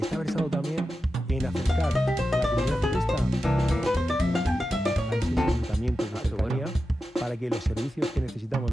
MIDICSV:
0, 0, Header, 1, 5, 480
1, 0, Start_track
1, 0, Tempo, 254345
1, 734, Time_signature, 4, 2, 24, 8
1, 16443, End_track
2, 0, Start_track
2, 0, Title_t, "Hollow-body jazz guitar"
2, 0, Program_c, 0, 26
2, 3198, Note_on_c, 0, 77, 96
2, 3462, Note_off_c, 0, 77, 0
2, 3462, Note_on_c, 0, 74, 106
2, 3635, Note_off_c, 0, 74, 0
2, 3685, Note_on_c, 0, 75, 103
2, 3914, Note_on_c, 0, 67, 75
2, 3918, Note_off_c, 0, 75, 0
2, 4101, Note_off_c, 0, 67, 0
2, 4131, Note_on_c, 0, 72, 93
2, 4381, Note_off_c, 0, 72, 0
2, 4388, Note_on_c, 0, 75, 113
2, 4577, Note_off_c, 0, 75, 0
2, 4605, Note_on_c, 0, 74, 95
2, 4858, Note_off_c, 0, 74, 0
2, 4870, Note_on_c, 0, 72, 90
2, 5105, Note_off_c, 0, 72, 0
2, 5105, Note_on_c, 0, 71, 93
2, 5348, Note_off_c, 0, 71, 0
2, 5349, Note_on_c, 0, 68, 95
2, 5538, Note_off_c, 0, 68, 0
2, 5563, Note_on_c, 0, 69, 74
2, 5817, Note_off_c, 0, 69, 0
2, 5829, Note_on_c, 0, 72, 96
2, 5946, Note_off_c, 0, 72, 0
2, 6488, Note_on_c, 0, 52, 69
2, 6498, Note_on_c, 0, 58, 65
2, 6508, Note_on_c, 0, 62, 71
2, 6951, Note_off_c, 0, 52, 0
2, 6956, Note_off_c, 0, 58, 0
2, 6961, Note_off_c, 0, 62, 0
2, 6981, Note_on_c, 0, 52, 56
2, 7003, Note_on_c, 0, 58, 62
2, 7226, Note_off_c, 0, 52, 0
2, 7237, Note_off_c, 0, 58, 0
2, 7286, Note_on_c, 0, 71, 97
2, 7467, Note_off_c, 0, 71, 0
2, 7487, Note_on_c, 0, 72, 83
2, 7724, Note_off_c, 0, 72, 0
2, 7732, Note_on_c, 0, 74, 93
2, 7961, Note_off_c, 0, 74, 0
2, 7961, Note_on_c, 0, 76, 94
2, 8204, Note_off_c, 0, 76, 0
2, 8211, Note_on_c, 0, 77, 99
2, 8428, Note_off_c, 0, 77, 0
2, 8428, Note_on_c, 0, 79, 103
2, 8677, Note_off_c, 0, 79, 0
2, 8684, Note_on_c, 0, 77, 97
2, 8886, Note_off_c, 0, 77, 0
2, 8914, Note_on_c, 0, 76, 97
2, 9163, Note_on_c, 0, 74, 98
2, 9173, Note_off_c, 0, 76, 0
2, 9366, Note_off_c, 0, 74, 0
2, 9402, Note_on_c, 0, 73, 80
2, 9656, Note_off_c, 0, 73, 0
2, 9664, Note_on_c, 0, 70, 98
2, 9783, Note_off_c, 0, 70, 0
2, 10129, Note_on_c, 0, 50, 72
2, 10135, Note_on_c, 0, 60, 72
2, 10145, Note_on_c, 0, 65, 75
2, 10149, Note_on_c, 0, 69, 77
2, 10315, Note_off_c, 0, 50, 0
2, 10318, Note_off_c, 0, 60, 0
2, 10323, Note_off_c, 0, 65, 0
2, 10325, Note_off_c, 0, 69, 0
2, 16443, End_track
3, 0, Start_track
3, 0, Title_t, "Upright bass"
3, 0, Program_c, 1, 32
3, 2642, Note_on_c, 1, 41, 82
3, 3113, Note_off_c, 1, 41, 0
3, 3131, Note_on_c, 1, 39, 90
3, 3598, Note_off_c, 1, 39, 0
3, 3608, Note_on_c, 1, 36, 86
3, 4077, Note_off_c, 1, 36, 0
3, 4094, Note_on_c, 1, 34, 84
3, 4559, Note_off_c, 1, 34, 0
3, 4570, Note_on_c, 1, 33, 89
3, 5038, Note_off_c, 1, 33, 0
3, 5051, Note_on_c, 1, 32, 95
3, 5518, Note_off_c, 1, 32, 0
3, 5526, Note_on_c, 1, 33, 88
3, 5992, Note_off_c, 1, 33, 0
3, 6003, Note_on_c, 1, 35, 83
3, 6467, Note_off_c, 1, 35, 0
3, 6478, Note_on_c, 1, 36, 88
3, 6946, Note_off_c, 1, 36, 0
3, 6957, Note_on_c, 1, 38, 95
3, 7213, Note_off_c, 1, 38, 0
3, 7437, Note_on_c, 1, 40, 87
3, 7905, Note_off_c, 1, 40, 0
3, 7916, Note_on_c, 1, 41, 90
3, 8388, Note_off_c, 1, 41, 0
3, 8399, Note_on_c, 1, 40, 91
3, 8663, Note_off_c, 1, 40, 0
3, 8882, Note_on_c, 1, 43, 86
3, 9347, Note_off_c, 1, 43, 0
3, 9358, Note_on_c, 1, 45, 97
3, 9833, Note_off_c, 1, 45, 0
3, 9848, Note_on_c, 1, 40, 88
3, 10318, Note_off_c, 1, 40, 0
3, 10336, Note_on_c, 1, 38, 87
3, 10604, Note_off_c, 1, 38, 0
3, 16443, End_track
4, 0, Start_track
4, 0, Title_t, "Muted upright bass strokes"
4, 7224, Note_on_c, 9, 29, 41
4, 7413, Note_off_c, 9, 29, 0
4, 8681, Note_on_c, 9, 29, 46
4, 8869, Note_off_c, 9, 29, 0
4, 16443, End_track
5, 0, Start_track
5, 0, Title_t, "Drums"
5, 39, Note_on_c, 9, 38, 91
5, 228, Note_off_c, 9, 38, 0
5, 230, Note_on_c, 9, 44, 57
5, 240, Note_on_c, 9, 48, 96
5, 419, Note_off_c, 9, 44, 0
5, 428, Note_off_c, 9, 48, 0
5, 527, Note_on_c, 9, 48, 105
5, 716, Note_off_c, 9, 48, 0
5, 717, Note_on_c, 9, 47, 103
5, 905, Note_off_c, 9, 47, 0
5, 992, Note_on_c, 9, 47, 99
5, 1181, Note_off_c, 9, 47, 0
5, 1196, Note_on_c, 9, 44, 62
5, 1206, Note_on_c, 9, 38, 42
5, 1385, Note_off_c, 9, 44, 0
5, 1395, Note_off_c, 9, 38, 0
5, 1466, Note_on_c, 9, 47, 109
5, 1655, Note_off_c, 9, 47, 0
5, 1679, Note_on_c, 9, 38, 44
5, 1868, Note_off_c, 9, 38, 0
5, 1960, Note_on_c, 9, 36, 73
5, 2148, Note_on_c, 9, 44, 56
5, 2149, Note_off_c, 9, 36, 0
5, 2158, Note_on_c, 9, 43, 105
5, 2337, Note_off_c, 9, 44, 0
5, 2347, Note_off_c, 9, 43, 0
5, 2445, Note_on_c, 9, 36, 80
5, 2633, Note_off_c, 9, 36, 0
5, 2643, Note_on_c, 9, 51, 68
5, 2651, Note_on_c, 9, 36, 25
5, 2832, Note_off_c, 9, 51, 0
5, 2840, Note_off_c, 9, 36, 0
5, 2922, Note_on_c, 9, 38, 66
5, 3110, Note_off_c, 9, 38, 0
5, 3119, Note_on_c, 9, 44, 62
5, 3119, Note_on_c, 9, 51, 77
5, 3130, Note_on_c, 9, 36, 24
5, 3308, Note_off_c, 9, 44, 0
5, 3308, Note_off_c, 9, 51, 0
5, 3318, Note_off_c, 9, 36, 0
5, 3399, Note_on_c, 9, 51, 52
5, 3588, Note_off_c, 9, 51, 0
5, 3600, Note_on_c, 9, 51, 70
5, 3612, Note_on_c, 9, 36, 23
5, 3788, Note_off_c, 9, 51, 0
5, 3801, Note_off_c, 9, 36, 0
5, 4090, Note_on_c, 9, 44, 56
5, 4090, Note_on_c, 9, 51, 76
5, 4093, Note_on_c, 9, 36, 25
5, 4279, Note_off_c, 9, 44, 0
5, 4279, Note_off_c, 9, 51, 0
5, 4282, Note_off_c, 9, 36, 0
5, 4566, Note_on_c, 9, 51, 67
5, 4574, Note_on_c, 9, 36, 22
5, 4755, Note_off_c, 9, 51, 0
5, 4763, Note_off_c, 9, 36, 0
5, 4847, Note_on_c, 9, 38, 66
5, 5035, Note_off_c, 9, 38, 0
5, 5040, Note_on_c, 9, 44, 66
5, 5040, Note_on_c, 9, 51, 79
5, 5051, Note_on_c, 9, 36, 21
5, 5228, Note_off_c, 9, 44, 0
5, 5228, Note_off_c, 9, 51, 0
5, 5240, Note_off_c, 9, 36, 0
5, 5322, Note_on_c, 9, 51, 55
5, 5328, Note_on_c, 9, 36, 61
5, 5511, Note_off_c, 9, 51, 0
5, 5517, Note_off_c, 9, 36, 0
5, 5524, Note_on_c, 9, 51, 65
5, 5529, Note_on_c, 9, 36, 28
5, 5713, Note_off_c, 9, 51, 0
5, 5718, Note_off_c, 9, 36, 0
5, 5987, Note_on_c, 9, 44, 64
5, 5987, Note_on_c, 9, 51, 72
5, 6004, Note_on_c, 9, 36, 19
5, 6176, Note_off_c, 9, 44, 0
5, 6176, Note_off_c, 9, 51, 0
5, 6193, Note_off_c, 9, 36, 0
5, 6269, Note_on_c, 9, 51, 53
5, 6278, Note_on_c, 9, 38, 52
5, 6457, Note_off_c, 9, 51, 0
5, 6467, Note_off_c, 9, 38, 0
5, 6467, Note_on_c, 9, 51, 68
5, 6482, Note_on_c, 9, 36, 22
5, 6656, Note_off_c, 9, 51, 0
5, 6670, Note_off_c, 9, 36, 0
5, 6757, Note_on_c, 9, 38, 54
5, 6946, Note_off_c, 9, 38, 0
5, 6949, Note_on_c, 9, 44, 57
5, 6949, Note_on_c, 9, 51, 82
5, 6963, Note_on_c, 9, 36, 22
5, 7138, Note_off_c, 9, 44, 0
5, 7138, Note_off_c, 9, 51, 0
5, 7151, Note_off_c, 9, 36, 0
5, 7222, Note_on_c, 9, 51, 55
5, 7231, Note_on_c, 9, 38, 66
5, 7411, Note_off_c, 9, 51, 0
5, 7420, Note_off_c, 9, 38, 0
5, 7441, Note_on_c, 9, 51, 67
5, 7444, Note_on_c, 9, 36, 29
5, 7630, Note_off_c, 9, 51, 0
5, 7633, Note_off_c, 9, 36, 0
5, 7703, Note_on_c, 9, 51, 52
5, 7892, Note_off_c, 9, 51, 0
5, 7917, Note_on_c, 9, 44, 54
5, 7917, Note_on_c, 9, 51, 75
5, 7925, Note_on_c, 9, 36, 24
5, 8106, Note_off_c, 9, 44, 0
5, 8106, Note_off_c, 9, 51, 0
5, 8114, Note_off_c, 9, 36, 0
5, 8196, Note_on_c, 9, 38, 62
5, 8384, Note_off_c, 9, 38, 0
5, 8406, Note_on_c, 9, 51, 73
5, 8408, Note_on_c, 9, 36, 26
5, 8595, Note_off_c, 9, 51, 0
5, 8597, Note_off_c, 9, 36, 0
5, 8885, Note_on_c, 9, 44, 62
5, 8885, Note_on_c, 9, 51, 79
5, 8889, Note_on_c, 9, 36, 22
5, 9074, Note_off_c, 9, 44, 0
5, 9074, Note_off_c, 9, 51, 0
5, 9078, Note_off_c, 9, 36, 0
5, 9154, Note_on_c, 9, 51, 57
5, 9164, Note_on_c, 9, 38, 73
5, 9343, Note_off_c, 9, 51, 0
5, 9352, Note_off_c, 9, 38, 0
5, 9356, Note_on_c, 9, 51, 72
5, 9366, Note_on_c, 9, 36, 30
5, 9545, Note_off_c, 9, 51, 0
5, 9555, Note_off_c, 9, 36, 0
5, 9841, Note_on_c, 9, 44, 52
5, 9841, Note_on_c, 9, 51, 73
5, 9850, Note_on_c, 9, 38, 43
5, 9851, Note_on_c, 9, 36, 26
5, 10030, Note_off_c, 9, 44, 0
5, 10030, Note_off_c, 9, 51, 0
5, 10039, Note_off_c, 9, 38, 0
5, 10040, Note_off_c, 9, 36, 0
5, 10131, Note_on_c, 9, 36, 63
5, 10320, Note_off_c, 9, 36, 0
5, 10335, Note_on_c, 9, 38, 101
5, 10524, Note_off_c, 9, 38, 0
5, 10617, Note_on_c, 9, 38, 49
5, 10806, Note_off_c, 9, 38, 0
5, 10820, Note_on_c, 9, 44, 60
5, 10821, Note_on_c, 9, 36, 78
5, 11009, Note_off_c, 9, 44, 0
5, 11010, Note_off_c, 9, 36, 0
5, 11094, Note_on_c, 9, 36, 91
5, 11283, Note_off_c, 9, 36, 0
5, 11303, Note_on_c, 9, 38, 102
5, 11492, Note_off_c, 9, 38, 0
5, 11595, Note_on_c, 9, 38, 51
5, 11780, Note_on_c, 9, 44, 58
5, 11784, Note_off_c, 9, 38, 0
5, 11786, Note_on_c, 9, 36, 84
5, 11969, Note_off_c, 9, 44, 0
5, 11974, Note_off_c, 9, 36, 0
5, 12063, Note_on_c, 9, 36, 85
5, 12252, Note_off_c, 9, 36, 0
5, 12269, Note_on_c, 9, 43, 107
5, 12458, Note_off_c, 9, 43, 0
5, 12552, Note_on_c, 9, 38, 48
5, 12730, Note_on_c, 9, 44, 59
5, 12741, Note_off_c, 9, 38, 0
5, 12743, Note_on_c, 9, 36, 84
5, 12919, Note_off_c, 9, 44, 0
5, 12931, Note_off_c, 9, 36, 0
5, 13017, Note_on_c, 9, 36, 83
5, 13206, Note_off_c, 9, 36, 0
5, 13224, Note_on_c, 9, 38, 39
5, 13412, Note_off_c, 9, 38, 0
5, 13503, Note_on_c, 9, 38, 103
5, 13692, Note_off_c, 9, 38, 0
5, 13705, Note_on_c, 9, 44, 60
5, 13894, Note_off_c, 9, 44, 0
5, 14183, Note_on_c, 9, 38, 110
5, 14372, Note_off_c, 9, 38, 0
5, 14456, Note_on_c, 9, 36, 89
5, 14644, Note_off_c, 9, 36, 0
5, 14649, Note_on_c, 9, 44, 63
5, 14658, Note_on_c, 9, 38, 53
5, 14838, Note_off_c, 9, 44, 0
5, 14847, Note_off_c, 9, 38, 0
5, 15140, Note_on_c, 9, 38, 106
5, 15329, Note_off_c, 9, 38, 0
5, 15419, Note_on_c, 9, 36, 79
5, 15608, Note_off_c, 9, 36, 0
5, 15620, Note_on_c, 9, 44, 57
5, 15629, Note_on_c, 9, 48, 43
5, 15809, Note_off_c, 9, 44, 0
5, 15818, Note_off_c, 9, 48, 0
5, 16112, Note_on_c, 9, 43, 114
5, 16301, Note_off_c, 9, 43, 0
5, 16382, Note_on_c, 9, 36, 88
5, 16443, Note_off_c, 9, 36, 0
5, 16443, End_track
0, 0, End_of_file